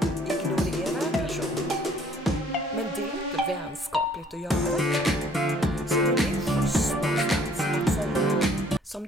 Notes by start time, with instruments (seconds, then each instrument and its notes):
Already playing: supersaw synth D2 D4 G4 D5, riser
0.02 synth keys D3 C4 D4 E4, supersaw synth E3 C4, kick, snare, closed hi-hat, shaker
0.17 closed hi-hat, shaker
0.30 synth pluck D5, snare, open hi-hat, shaker
0.44 synth keys D3 C4 D4 E4, closed hi-hat, shaker
0.58 kick, snare, closed hi-hat, tambourine, shaker
0.73 snare, closed hi-hat, shaker
0.86 snare, open hi-hat, shaker
1.01 snare, closed hi-hat, shaker
1.14 synth keys D3 C4 D4 E4, synth pluck E5, kick, snare, closed hi-hat, shaker
1.29 snare, closed hi-hat, shaker
1.42 snare, open hi-hat, shaker
1.57 snare, closed hi-hat, shaker
1.70 synth pluck G5, snare, closed hi-hat, tambourine, shaker
1.85 snare, closed hi-hat, shaker
1.98 open hi-hat, shaker
2.13 closed hi-hat, shaker
2.26 kick, snare
2.54 synth pluck F5
3.39 synth pluck G5
3.95 synth pluck A#5
4.50 slap bass D2, supersaw synth D3 F3 A3 C4 F4, synth keys C4 D4 F4 A4, kick, closed hi-hat, crash, shaker
4.65 analog synth lead C5, closed hi-hat, shaker
4.78 slap bass D3, open hi-hat, shaker
4.93 analog synth lead D5, clap, closed hi-hat, shaker
5.06 slap bass D2, kick, snare, clap, closed hi-hat, tambourine, shaker
5.21 closed hi-hat, shaker
5.34 slap bass D3, analog synth lead F5, open hi-hat, shaker
5.49 closed hi-hat, shaker
5.63 slap bass D2, kick, closed hi-hat, shaker
5.78 closed hi-hat, shaker
5.90 slap bass D3, synth keys C4 D4 F4 A4, analog synth lead C5, open hi-hat, shaker
6.06 closed hi-hat, shaker
6.18 slap bass C2, kick, snare, clap, closed hi-hat, tambourine, shaker
6.34 closed hi-hat, shaker
6.47 slap bass C#2, analog synth lead D5, open hi-hat, shaker
6.62 closed hi-hat, shaker
6.75 slap bass D2, supersaw synth G3 A#3, synth keys A#3 D4 F4 G4, kick, closed hi-hat, shaker
6.90 analog synth lead D5, closed hi-hat, shaker
7.03 slap bass D3, open hi-hat, shaker
7.17 analog synth lead F5, clap, closed hi-hat, shaker
7.30 slap bass D2, kick, snare, clap, closed hi-hat, tambourine, shaker
7.46 closed hi-hat, shaker
7.59 slap bass D3, analog synth lead G5, open hi-hat, shaker
7.74 closed hi-hat, shaker
7.87 slap bass D2, kick, closed hi-hat, shaker
8.02 closed hi-hat, shaker
8.15 slap bass D3, synth keys A#3 D4 F4 G4, analog synth lead C5, open hi-hat, shaker
8.30 closed hi-hat, shaker
8.42 slap bass C2, kick, snare, clap, closed hi-hat, tambourine, shaker
8.58 closed hi-hat, shaker
8.71 slap bass C#2, analog synth lead D5, open hi-hat, shaker